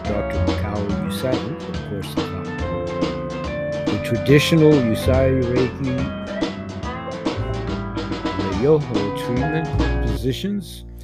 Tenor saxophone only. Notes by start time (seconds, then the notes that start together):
0.06 C#4
0.49 C#4
0.63 B3
0.76 A3
0.90 F#3
1.04 E3
6.84 C4
7.13 A3
7.40 C4
7.70 E4
8.10 E4
8.25 E4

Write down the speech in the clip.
Dr. Mikao Usui, of course, the founder, the traditional Usui Reiki Ryoho treatment positions